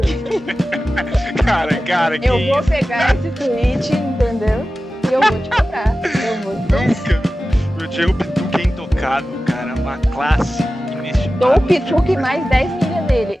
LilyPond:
<<
  \new Staff \with { instrumentName = "Soft synth lead" } { \time 4/4 \key c \dorian \tempo 4 = 108 bes'4 d''4 f''16. f''32 ees''4 d''8 | c''4 c''4 d''4 f''8. r16 | r4 c''8 ees''8 f''2 | d''8 d''4 c''8 c''8 d''8 d''8 d''8 |
c''4 ees''4 g''8 f''4 ees''8 | d''4 f''4 a''8 g''4 d''8 | }
  \new Staff \with { instrumentName = "Analog synth pad" } { \time 4/4 \key c \dorian r1 | r1 | r1 | r1 |
<ees bes c' bes'>1 | <f bes a'>1 | }
  \new Staff \with { instrumentName = "Nylon-string guitar" } { \time 4/4 \key c \dorian <c ees bes d'>8. <ees bes d'>8 <c ees bes d'>4 <ees bes d'>8. <c ees bes d'>4 | <g, f bes c'>8. <f bes c'>8 <g, f bes c'>4 <f bes c'>8. <g, f bes c'>4 | <f a ees' g'>8. <a ees' g'>8 <f a ees' g'>4 <a ees' g'>8. <f a ees' g'>4 | <g, f a c'>8. <f a c'>8 <g, f a c'>4 <f a c'>8. <g, f a c'>4 |
<c ees bes d'>8. <ees bes d'>8 <c ees bes>4 <ees bes d'>8. <c ees bes d'>4 | <g, f bes c'>8. <f bes c'>8 <g, f bes c'>4 <f bes c'>8. <g, f bes c'>4 | }
  \new Staff \with { instrumentName = "Double bass" } { \clef bass \time 4/4 \key c \dorian c,4~ c,16 r16 c,4 bes,,4 r8 | g,,4~ g,,16 r16 g,,4 f,,4 r8 | f,,4~ f,,16 r16 f,,4 f,,4 r8 | g,,4~ g,,16 r16 g,,4 f,,4 r8 |
c,4~ c,16 r16 c,4 bes,,4 r8 | g,,4~ g,,16 r16 g,,4 f,,4 r8 | }
  \new DrumStaff \with { instrumentName = "Drums" } \drummode { \time 4/4 <bd cymr>8 cymr8 <cymr sn>8 cymr8 <bd cymr>8 <bd cymr>16 sn16 <cymr sn>8 cymr8 | <bd cymr>8 cymr16 bd16 <cymr sn>8 <bd cymr>8 cymr8 <bd cymr>16 sn16 <cymr sn>8 <hho bd cymr>8 | <hhp bd cymr>8 cymr8 <cymr sn>8 cymr8 <bd cymr>8 <bd cymr>16 sn16 <cymr sn>8 <hho cymr>8 | <hhp bd cymr>8 cymr16 bd16 <cymr sn>8 <bd cymr>8 cymr8 <bd cymr>16 sn16 <cymr sn>8 <bd cymr>8 |
<bd cymr>8 cymr8 <cymr sn>8 cymr8 <bd cymr>8 <bd cymr>16 sn16 <cymr sn>8 cymr8 | <bd cymr>8 cymr16 bd16 <cymr sn>8 <bd cymr>8 cymr8 <bd cymr>16 sn16 <cymr sn>8 <bd cymr>8 | }
>>